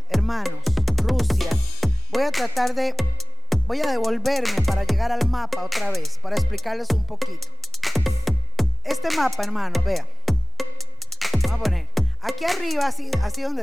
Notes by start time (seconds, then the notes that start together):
0.14 kick, closed hi-hat
0.46 cross-stick, closed hi-hat
0.66 kick, closed hi-hat
0.77 kick
0.88 kick, closed hi-hat
0.98 kick, closed hi-hat
1.09 kick
1.19 kick, closed hi-hat
1.30 kick, open hi-hat
1.41 snare
1.51 kick, closed hi-hat, crash
1.83 kick, closed hi-hat
2.15 cross-stick, closed hi-hat
2.35 clap, closed hi-hat
2.57 closed hi-hat
2.67 closed hi-hat
2.99 kick, cross-stick, closed hi-hat
3.20 closed hi-hat
3.52 kick, closed hi-hat
3.84 cross-stick, closed hi-hat
4.04 closed hi-hat
4.26 closed hi-hat
4.36 closed hi-hat
4.47 clap
4.57 kick, closed hi-hat
4.65 kick, cross-stick, closed hi-hat, open hi-hat
4.72 closed hi-hat
4.89 kick, closed hi-hat
5.21 kick, closed hi-hat
5.53 cross-stick, closed hi-hat
5.73 clap, closed hi-hat
5.95 closed hi-hat
6.05 closed hi-hat
6.37 kick, cross-stick, closed hi-hat
6.58 closed hi-hat
6.90 kick, closed hi-hat
7.22 cross-stick, closed hi-hat
7.42 closed hi-hat
7.64 closed hi-hat
7.74 closed hi-hat
7.85 clap
7.95 kick, closed hi-hat
8.06 kick, cross-stick, open hi-hat
8.27 kick, closed hi-hat
8.59 kick, closed hi-hat
8.91 cross-stick, closed hi-hat
9.12 clap, closed hi-hat
9.33 closed hi-hat
9.43 closed hi-hat
9.75 kick, cross-stick, closed hi-hat
9.96 closed hi-hat
10.28 kick, closed hi-hat
10.60 cross-stick, closed hi-hat
10.81 closed hi-hat
11.02 closed hi-hat
11.12 closed hi-hat
11.23 clap
11.34 kick, closed hi-hat
11.41 kick, cross-stick, closed hi-hat, open hi-hat
11.48 closed hi-hat
11.65 kick, closed hi-hat
11.97 kick, closed hi-hat
12.29 cross-stick, closed hi-hat
12.50 clap, closed hi-hat
12.71 closed hi-hat
12.81 closed hi-hat
13.13 kick, cross-stick, closed hi-hat
13.34 closed hi-hat